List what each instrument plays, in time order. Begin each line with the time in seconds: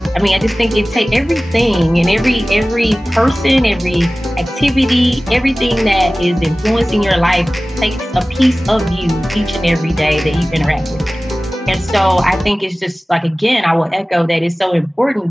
Already playing: analog synth pad G3 B3
0.05 fm bass A1, analog synth pad C4 E4, violin section A4 C5, kick, cross-stick, tambourine
0.19 tambourine, high conga
0.27 open hi-hat, tambourine
0.41 fm bass A1, synth stab C4 G4 A4 B4, kick, closed hi-hat, tambourine
0.49 violin section A4 C5, clap, tambourine
0.63 closed hi-hat, tambourine
0.71 synth stab C4 G4 A4 B4, open hi-hat, tambourine
0.85 open hi-hat, tambourine
0.93 violin section B4 D5, tambourine
1.07 fm bass E1, tambourine
1.15 fm bass E2, kick, cross-stick, open hi-hat, tambourine
1.29 violin section A4 C5, closed hi-hat, tambourine
1.37 clap, tambourine
1.51 closed hi-hat, tambourine
1.59 fm bass E1, analog synth pad B3 D4 F#5, open hi-hat, tambourine
1.73 fm bass B1, synth stab E4 F#4 G4 D5, violin section G4 B4, closed hi-hat, tambourine
1.81 fm bass E1, kick, cross-stick, tambourine
1.95 tambourine, high conga
2.03 violin section F#4 A4, open hi-hat, tambourine
2.17 fm bass E1, synth stab E4 F#4 G4 D5, closed hi-hat, tambourine
2.26 violin section G4 B4, clap, tambourine
2.40 closed hi-hat, tambourine
2.48 synth stab E4 F#4 G4 D5, open hi-hat, tambourine
2.62 violin section F#4 A4, kick, open hi-hat, tambourine
2.70 tambourine
2.84 fm bass B1, tambourine
2.92 fm bass B1, violin section D4 F#4, kick, cross-stick, open hi-hat, tambourine
3.06 fm bass E2, closed hi-hat, tambourine
3.14 clap, tambourine
3.28 violin section G3 E4, kick, closed hi-hat, tambourine
3.36 synth stab E4 F#4 G4 C#5, open hi-hat, tambourine
3.50 fm bass B1, closed hi-hat, tambourine
3.58 fm bass A1, analog synth pad C4 E4, violin section C4 A4, kick, cross-stick, tambourine
3.72 tambourine, high conga
3.80 open hi-hat, tambourine
3.94 fm bass A1, synth stab C4 G4 A4 B4, kick, closed hi-hat, tambourine
4.02 violin section C4 A4, clap, tambourine
4.16 closed hi-hat, tambourine
4.24 synth stab C4 G4 A4 B4, open hi-hat, tambourine
4.38 open hi-hat, tambourine
4.46 violin section G4 B4, tambourine
4.60 fm bass E1, tambourine
4.68 fm bass E2, kick, cross-stick, open hi-hat, tambourine
4.82 violin section C4 A4, closed hi-hat, tambourine
4.90 clap, tambourine
5.04 closed hi-hat, tambourine
5.12 fm bass E1, analog synth pad G3 B3 D4 F#5, open hi-hat, tambourine
5.26 fm bass B1, synth stab E4 F#4 G4 D5, violin section F#4 A4, closed hi-hat, tambourine
5.34 fm bass E1, kick, cross-stick, tambourine
5.48 tambourine, high conga
5.56 violin section E4 G4, open hi-hat, tambourine
5.71 fm bass E1, synth stab E4 F#4 G4 D5, closed hi-hat, tambourine
5.79 violin section F#4 A4, clap, tambourine
5.93 closed hi-hat, tambourine
6.00 synth stab E4 F#4 G4 D5, open hi-hat, tambourine
6.15 violin section F#4 A4, open hi-hat, tambourine
6.23 tambourine
6.37 fm bass B1, tambourine
6.45 fm bass B1, violin section F#4 A4, kick, cross-stick, open hi-hat, tambourine
6.59 open hi-hat, tambourine
6.67 clap, tambourine
6.81 violin section F#4 A4, kick, closed hi-hat, tambourine
6.89 fm bass E1, synth stab E4 F#4 G4 C#5, open hi-hat, tambourine
7.03 fm bass B1, closed hi-hat, tambourine
7.11 fm bass A1, analog synth pad G3 C4 E4, violin section A4 C5, kick, cross-stick, tambourine
7.25 tambourine, high conga
7.33 open hi-hat, tambourine
7.47 fm bass A1, synth stab C4 G4 A4 B4, kick, closed hi-hat, tambourine
7.55 violin section A4 C5, clap, tambourine
7.69 closed hi-hat, tambourine
7.77 synth stab C4 G4 A4 B4, open hi-hat, tambourine
7.91 open hi-hat, tambourine
7.99 violin section B4 D5, tambourine
8.13 fm bass E1, tambourine
8.21 fm bass E2, kick, cross-stick, open hi-hat, tambourine
8.35 violin section A4 C5, closed hi-hat, tambourine
8.43 clap, tambourine
8.57 closed hi-hat, tambourine
8.65 fm bass E1, analog synth pad D4 F#5, open hi-hat, tambourine
8.79 fm bass B1, synth stab E4 F#4 G4 D5, violin section G4 B4, closed hi-hat, tambourine
8.87 fm bass E1, kick, cross-stick, tambourine
9.01 tambourine, high conga
9.09 violin section F#4 A4, open hi-hat, tambourine
9.23 fm bass E1, synth stab E4 F#4 G4 D5, closed hi-hat, tambourine
9.31 violin section G4 B4, clap, tambourine
9.46 closed hi-hat, tambourine
9.53 synth stab E4 F#4 G4 D5, open hi-hat, tambourine
9.67 violin section G4 B4, open hi-hat, tambourine
9.75 tambourine
9.89 fm bass B1, tambourine
9.97 fm bass B1, synth stab E4 F#4 G4 C#5, violin section F#4 A4, kick, cross-stick, open hi-hat, tambourine
10.12 open hi-hat, tambourine
10.20 clap, tambourine
10.34 violin section E4 G4, kick, closed hi-hat, tambourine
10.42 fm bass E1, open hi-hat, tambourine
10.56 fm bass B1, closed hi-hat, tambourine
10.64 fm bass A1, violin section C4 A4, analog synth pad C4 E4, kick, cross-stick, tambourine
10.78 tambourine, high conga
10.86 open hi-hat, tambourine
11.00 fm bass A1, synth stab C4 G4 A4 B4, kick, closed hi-hat, tambourine
11.08 violin section C4 A4, clap, tambourine
11.22 closed hi-hat, tambourine
11.30 synth stab C4 G4 A4 B4, open hi-hat, tambourine
11.44 open hi-hat, tambourine
11.52 violin section G4 B4, tambourine
11.66 fm bass E1, tambourine
11.74 fm bass E2, kick, cross-stick, open hi-hat, tambourine
11.88 violin section C4 A4, closed hi-hat, tambourine
11.96 clap, tambourine
12.10 closed hi-hat, tambourine
12.18 fm bass E1, analog synth pad D4 F#5, open hi-hat, tambourine
12.32 fm bass B1, synth stab E4 F#4 G4 D5, violin section F#4 A4, closed hi-hat, tambourine
12.40 fm bass E1, kick, cross-stick, tambourine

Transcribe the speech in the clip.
I mean, I just think it take everything and every every person, every activity, everything that is influencing your life takes a piece of you each and every day that you interact with it. And so I think it's just like, again, I will echo that it's so important